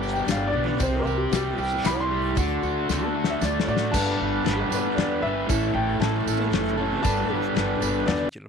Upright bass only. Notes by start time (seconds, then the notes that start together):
Already playing: G1
0.27 G1
0.53 B1
0.80 C2
1.05 C2
1.32 C2
1.57 C2
1.84 C2
2.37 D2
2.62 D2
2.89 D2
3.41 D2
3.67 A2
3.94 G1
4.20 G1
4.45 G1
4.70 G1
4.96 E2
5.23 G1
5.50 A1
5.74 A1
6.00 A1
6.26 A1
6.52 F#1
7.05 G1
7.30 G1
7.56 G1
7.82 G1
8.07 E2